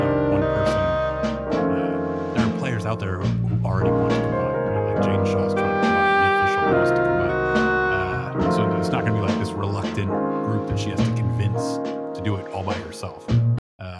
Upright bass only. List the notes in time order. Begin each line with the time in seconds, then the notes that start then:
Already playing: C2
1.52 F2
2.37 F2
3.21 A#1
4.38 C2
4.66 G#1
4.96 G1
6.40 muted upright bass stroke
6.68 C2
8.11 C3
8.39 F2
10.69 G#2
10.98 A#2
13.30 A#2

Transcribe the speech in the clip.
not a one person. Uh, there are players out there who, who already want to combine, right? Like Jaedyn Shaw's trying to combine. Mia Fishel wants to combine. Uh, so it's not going to be like this reluctant group that she has to convince to do it all by herself. Uh,